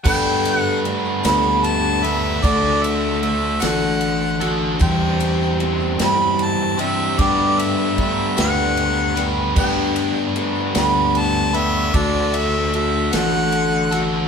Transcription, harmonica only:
0.04 0.56 G5 loud
0.56 0.80 F#5 loud
1.25 1.65 B5 loud
1.64 2.05 A5 loud
2.04 2.45 E5 medium
2.44 2.84 D5 medium
2.83 3.22 E5 medium
3.22 3.63 E5 medium
3.62 4.51 F#5 loud
4.82 5.56 G5 medium
6.03 6.45 B5 loud
6.43 6.82 A5 loud
6.81 7.21 E5 medium
7.19 7.61 D5 medium
7.59 7.98 E5 loud
8.00 8.36 E5 medium
8.40 9.24 F#5 loud
9.58 10.32 G5 medium
10.77 11.19 B5 loud
11.18 11.57 A5 loud
11.56 11.97 E5 loud
11.96 12.37 D5 medium
12.35 12.74 E5 medium
12.75 13.14 E5 medium
13.13 14.02 F#5 loud

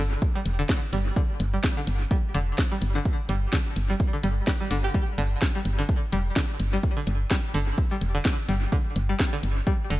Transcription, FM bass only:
0.00 0.17 G1 medium
0.46 0.64 F1 medium
0.93 1.11 G1 medium
1.40 1.58 G1 loud
1.87 2.06 G1 medium
2.35 2.53 F1 medium
2.82 3.00 G1 medium
3.29 3.47 G1 loud
3.76 3.95 G1 medium
4.24 4.42 G1 loud
4.71 4.89 G1 medium
5.18 5.36 G1 loud
5.65 5.84 G1 medium
6.13 6.31 F1 medium
6.60 6.78 G1 medium
7.07 7.25 G1 loud
7.54 7.72 G1 medium
8.01 8.20 F1 medium
8.49 8.67 G1 loud
8.96 9.14 G1 loud
9.43 9.61 G1 medium
9.90 9.99 F1 medium

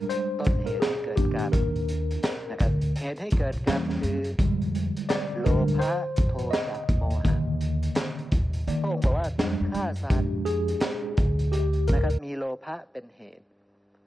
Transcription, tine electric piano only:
0.00 0.77 G3 soft
0.00 0.78 G#3 soft
0.00 0.78 D4 medium
0.09 0.69 C5 medium
0.66 0.81 A#4 medium
0.80 1.14 G#4 medium
1.16 2.20 D#3 medium
1.16 2.21 A#3 soft
1.16 2.21 D4 medium
1.16 1.53 G4 medium
1.52 2.91 A#4 medium
3.67 4.17 G3 soft
3.67 4.18 A#3 soft
3.67 4.18 C#4 medium
4.39 6.85 D3 medium
4.39 5.45 G3 medium
4.39 5.45 G#3 soft
5.09 5.46 D5 medium
5.44 5.78 G3 soft
5.44 5.78 G#3 soft
5.44 5.78 D4 medium
5.44 5.82 A#4 medium
5.79 6.54 C5 loud
6.51 9.34 D#5 medium
7.24 8.28 D3 medium
7.24 8.27 D#3 medium
7.24 8.27 A#3 soft
8.67 8.99 D#3 soft
8.67 9.00 A#3 soft
8.67 9.00 D5 medium
9.38 9.89 G3 medium
9.38 9.89 G#3 soft
9.38 9.90 D4 medium
10.10 11.14 G#3 medium
10.10 11.14 D4 medium
10.10 11.13 G4 soft
10.45 11.56 G#4 medium
11.52 11.86 G4 medium
11.88 12.20 A#4 medium

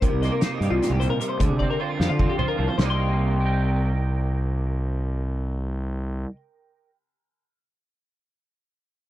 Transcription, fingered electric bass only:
0.02 0.11 C2 medium
0.12 0.29 C2 medium
0.61 0.69 G2 medium
0.70 0.79 C2 medium
0.90 1.07 C2 medium
1.40 1.48 D2 medium
1.50 1.67 C3 medium
2.00 2.08 F2 medium
2.10 2.27 D3 medium
2.59 2.67 C2 medium
2.78 6.24 C2 medium

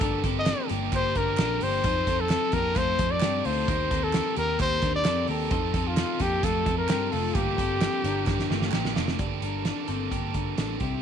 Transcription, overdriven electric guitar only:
0.01 0.24 G2 medium
0.01 0.24 D3 medium
0.01 0.25 F3 medium
0.01 0.25 A#3 medium
0.01 0.25 D4 medium
0.01 0.24 G4 medium
0.25 0.48 F3 soft
0.25 0.49 A#3 medium
0.25 0.48 D4 medium
0.25 0.47 G4 medium
0.48 0.71 G2 medium
0.48 0.71 D3 medium
0.48 0.71 F3 medium
0.48 0.71 A#3 medium
0.48 0.70 D4 medium
0.48 0.69 G4 medium
0.70 0.91 F3 soft
0.70 0.92 A#3 soft
0.70 0.93 D4 medium
0.70 0.93 G4 medium
0.92 1.39 F3 medium
0.92 1.38 A#3 medium
0.92 1.39 D4 medium
0.92 1.39 G4 medium
1.39 1.62 G2 medium
1.39 1.62 D3 medium
1.39 1.62 F3 medium
1.39 1.62 A#3 medium
1.39 1.62 D4 medium
1.39 1.61 G4 medium
1.62 1.83 F3 soft
1.62 1.84 A#3 soft
1.62 1.84 D4 soft
1.62 1.85 G4 soft
1.84 2.07 F3 medium
1.84 2.08 C4 medium
1.84 2.07 D#4 medium
1.84 2.06 A4 medium
2.07 2.29 C4 soft
2.07 2.30 D#4 soft
2.07 2.31 A4 medium
2.30 2.53 F3 medium
2.30 2.54 C4 medium
2.30 2.54 D#4 medium
2.30 2.52 A4 medium
2.53 2.77 C4 soft
2.53 2.77 D#4 medium
2.53 2.76 A4 medium
2.77 3.21 F3 medium
2.77 3.23 C4 medium
2.77 3.23 D#4 medium
2.77 3.23 A4 medium
3.22 3.45 F3 medium
3.22 3.46 C4 medium
3.22 3.45 D#4 medium
3.22 3.43 A4 loud
3.45 3.67 C4 soft
3.45 3.69 D#4 medium
3.45 3.68 A4 medium
3.68 3.91 D#3 medium
3.68 3.91 G3 medium
3.68 3.91 C4 medium
3.68 3.91 G4 medium
3.68 3.89 A#4 medium
3.90 4.13 C4 soft
3.90 4.14 G4 medium
3.90 4.14 A#4 medium
4.14 4.37 D#3 medium
4.14 4.37 G3 medium
4.14 4.37 C4 medium
4.14 4.36 G4 loud
4.14 4.35 A#4 loud
4.36 4.59 C4 soft
4.36 4.60 G4 soft
4.36 4.60 A#4 soft
4.59 5.05 G3 medium
4.59 5.06 C4 medium
4.59 5.06 G4 medium
4.59 5.06 A#4 medium
5.05 5.29 D#3 medium
5.05 5.29 G3 medium
5.05 5.29 C4 medium
5.05 5.28 G4 medium
5.05 5.26 A#4 medium
5.28 5.50 C4 soft
5.28 5.52 G4 soft
5.28 5.51 A#4 soft
5.51 5.75 F3 medium
5.51 5.75 C4 medium
5.51 5.74 D#4 medium
5.51 5.73 A4 medium
5.74 5.96 C4 soft
5.74 5.97 D#4 soft
5.74 5.97 A4 medium
5.97 6.20 F3 medium
5.97 6.21 C4 medium
5.97 6.20 D#4 medium
5.97 6.19 A4 loud
6.20 6.42 C4 soft
6.20 6.43 D#4 soft
6.20 6.43 A4 medium
6.42 6.89 F3 medium
6.42 6.89 C4 medium
6.42 6.89 D#4 medium
6.42 6.90 A4 medium
6.89 7.12 F3 medium
6.89 7.13 C4 medium
6.89 7.13 D#4 medium
6.89 7.12 A4 medium
7.13 7.35 C4 soft
7.13 7.36 D#4 soft
7.13 7.36 A4 medium
7.35 7.58 G2 medium
7.35 7.59 D3 medium
7.35 7.58 F3 medium
7.35 7.59 A#3 medium
7.35 7.57 D4 medium
7.35 7.56 G4 loud
7.57 7.81 F3 medium
7.57 7.81 A#3 medium
7.57 7.81 D4 medium
7.57 7.81 G4 medium
7.81 8.04 G2 medium
7.81 8.04 D3 medium
7.81 8.05 F3 medium
7.81 8.05 A#3 medium
7.81 8.04 D4 loud
7.81 8.03 G4 loud
8.04 8.26 F3 medium
8.04 8.28 A#3 medium
8.04 8.28 D4 medium
8.04 8.27 G4 medium
8.27 8.72 F3 medium
8.27 8.74 A#3 medium
8.27 8.73 D4 medium
8.27 8.74 G4 medium
8.72 8.96 G2 medium
8.72 8.96 D3 medium
8.72 8.96 F3 medium
8.72 8.96 A#3 medium
8.72 8.95 D4 medium
8.72 8.94 G4 medium
8.95 9.18 F3 soft
8.95 9.18 A#3 soft
8.95 9.18 D4 medium
8.95 9.19 G4 medium
9.18 9.42 G2 medium
9.18 9.42 D3 medium
9.18 9.42 G3 medium
9.18 9.40 A#3 medium
9.18 9.40 D4 medium
9.18 9.39 A4 medium
9.40 9.64 G3 soft
9.40 9.64 A#3 medium
9.40 9.65 D4 medium
9.40 9.64 A4 medium
9.65 9.88 G2 medium
9.65 9.88 D3 medium
9.65 9.88 G3 medium
9.65 9.88 A#3 medium
9.65 9.87 D4 medium
9.65 9.86 A4 medium
9.87 10.09 G3 soft
9.87 10.10 A#3 medium
9.87 10.11 D4 soft
9.87 10.11 A4 medium
10.11 10.58 G3 medium
10.11 10.57 A#3 soft
10.11 10.57 D4 medium
10.11 10.57 A4 medium
10.57 10.80 G2 medium
10.57 10.80 D3 medium
10.57 10.81 G3 medium
10.57 10.81 A#3 medium
10.57 10.80 D4 medium
10.57 10.79 A4 medium
10.79 11.01 C4 soft
10.79 11.01 E4 soft
10.79 11.01 G4 medium

